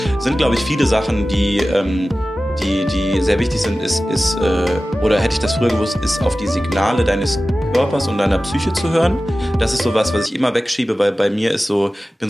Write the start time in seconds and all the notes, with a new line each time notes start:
Already playing: C3 G3 B3 E4
0.05 C2 G4, kick
0.31 C2 B4
0.44 C2
0.56 C2 C5, snare
0.82 C2 A4, kick
1.08 B4, kick
1.21 C2
1.34 C2, kick
1.59 C2, snare
1.85 D2
2.10 D2 D3 E3 A3 A4, kick
2.36 D2 C5
2.49 D2
2.62 D2 D5, snare
2.87 D2, kick
3.13 A4, kick
3.26 D2
3.39 D2 B4, kick
3.51 mid tom
3.64 E2 A4, snare
3.90 E2 A4
4.16 D2 D4 A4, kick
4.41 D2 G4
4.54 D2
4.67 D2 A4, snare
4.93 D2 D5, kick
5.18 A4, kick
5.31 D2
5.44 D2 E5
5.57 mid tom
5.69 E2 D5, snare
5.95 D2 D5, kick
6.21 E2 G3 B3 E4 B4, kick
6.46 E2 D5
6.59 E2
6.72 E2 B4, snare
6.98 E2, kick
7.23 G4, kick
7.36 E2
7.49 E2 A4, kick
7.62 mid tom
7.75 F#2, snare
8.00 F#2 G4
8.26 E2 G4, kick
8.51 E2 A4
8.64 E2
8.77 E2 G4, snare
9.03 E2 A4, kick
9.28 G4, kick
9.41 E2
9.54 E2, kick
9.79 F#2 D5, snare
10.05 E2 D5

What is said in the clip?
Sind, glaube ich, viele Sachen, die... Ähm, die, die sehr wichtig sind, ist, ist äh, oder hätte ich das früher gewusst, ist auf die Signale deines Körpers und deiner Psyche zu hören. Das ist so was, was ich immer wegschiebe, weil bei mir ist so, ich bin